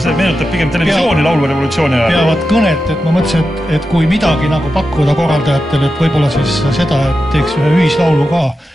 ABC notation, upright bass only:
X:1
M:6/8
L:1/8
Q:3/8=57
K:Ab
V:1 name="Upright bass" clef=bass
B,,,2 =D,, F,,3 | E,,2 G,, G,,,3 | C,,2 E,, E,,3 | A,,,2 C,, E,,3 |]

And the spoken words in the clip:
see meenutab pigem televisiooni Pea, laulva revolutsiooni ajal. peavad kõnet, et ma mõtlesin, et, et kui midagi nagu pakkuda korraldajatele, et võib-olla siis seda, et teeks ühe ühislaulu ka